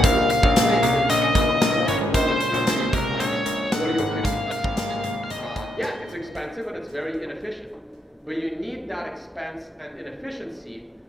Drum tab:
HH |x-x-x-x-x-x-x-x-|x-xxx-x-x-x-x-x-|x-x-x-x-x-x-x-x-|x-x-xxx-x-x-x-x-|
SD |----o-------o---|----o-------o---|----o-------o---|----o-------o---|
BD |o--o------o-----|o-----o---------|o--o------o-----|o-----o-o-------|